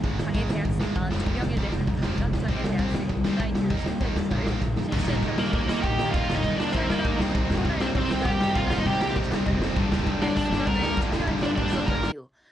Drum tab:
CC |----------------|----------------|----------------|----------------|
HH |o---o---o---o---|o---o---o---o---|o---o---o---o---|o---o---o-------|
SD |--o---o---o---o-|--o---o---o---o-|--o---o---o---o-|--o---o---o-o-o-|
BD |o---o---o---o---|o---o---o---o---|o---o---o---o---|o---o---o---o---|

CC |x---x---x---x---|x---x---x---x---|x---x---x---x---|x---x---x---x---|
HH |----------------|----------------|----------------|----------------|
SD |--o---o---o---o-|--o---o---o---o-|--o---o---o---o-|--o---o---o---o-|
BD |o--oo---o---o---|o--oo---o---o---|o--oo---o---o---|o--oo---o---o---|

CC |x---x---x---x---|x---x---x---x---|
HH |----------------|----------------|
SD |--o---o---o---o-|--o---o---o---o-|
BD |o--oo---o---o---|o--oo---o---o---|